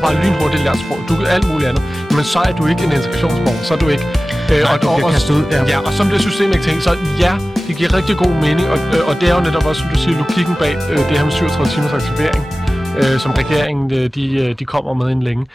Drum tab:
CC |----------------|----------------|----------------|----------------|
HH |xxxx-xxxxxxx-xxx|xxxx-xxxxxxx-xxx|xxxx-xxxxxxx-xox|xxxx-xxxxxxx-xxx|
TB |----x-------x---|----x-------x---|----x-------x---|----x-------x---|
SD |----o-------o---|----o-------o---|----o-------o---|----o-------o---|
BD |--------o-o---o-|------o-o-o---o-|------o-o-o---o-|o-----o-o-o-----|

CC |--------------x-|
HH |xxxx-xxxxxxx-x-x|
TB |----x-------x---|
SD |----o-------o---|
BD |--------o-o---o-|